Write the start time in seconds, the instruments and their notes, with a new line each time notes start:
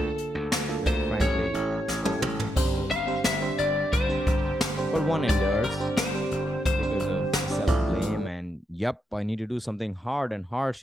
Already playing: fm electric piano D3 A#3 D4 F4 A4, lead electric guitar A4
0.18 closed hi-hat
0.35 slap bass D2
0.52 slap bass D2, snare, closed hi-hat
0.68 fm electric piano A#3 D4 F4 A4
0.85 slap bass D2, fm electric piano A#3 D4 F4 A#4, lead electric guitar C5, kick, closed hi-hat
1.20 slap bass A1, fm electric piano A2 C#4 E4 G4 A4, lead electric guitar C#5, kick, closed hi-hat
1.53 slap bass A1, fm electric piano C#4 E4 G4 A4, closed hi-hat
1.88 slap bass A1, snare
2.05 fm electric piano C#4 E4 G4 A4, high tom
2.22 slap bass A1, mid tom
2.39 floor tom
2.56 slap bass G1, fm electric piano G2 C4 D4 G4 C5, analog synth pad D3 G3 C4 G4, kick, crash
2.91 slap bass G1, lead electric guitar F5, closed hi-hat
3.07 fm electric piano C4 D4 G4 C5
3.24 slap bass G1, lead electric guitar E5, snare, closed hi-hat
3.41 fm electric piano C4 D4 G4 C5
3.58 slap bass G1, lead electric guitar D5, closed hi-hat
3.93 slap bass G1, lead electric guitar C5, kick, closed hi-hat
4.09 fm electric piano C4 D4 G4 C5
4.27 slap bass G1, kick, closed hi-hat
4.61 slap bass G1, snare, closed hi-hat
4.77 fm electric piano C4 D4 G4 C5
4.95 slap bass G1, closed hi-hat
5.29 slap bass G1, fm electric piano G2 C4 D4 G4 C5, lead electric guitar D5, kick, closed hi-hat
5.63 slap bass G1, lead electric guitar A#4, closed hi-hat
5.80 fm electric piano C4 D4 G4 C5
5.97 slap bass G1, lead electric guitar C5, snare, closed hi-hat
6.14 fm electric piano C4 D4 G4 C5
6.31 slap bass G1, closed hi-hat
6.65 slap bass G1, lead electric guitar C5, kick, closed hi-hat
6.82 fm electric piano C4 D4 G4 C5
7.00 slap bass G1, closed hi-hat
7.33 slap bass G1, snare, closed hi-hat
7.50 fm electric piano C4 D4 G4 D5
7.67 slap bass A1, fm electric piano A2 E4 F4 A4 D5, analog synth pad D3 F3 A3 D4, kick, closed hi-hat
8.02 closed hi-hat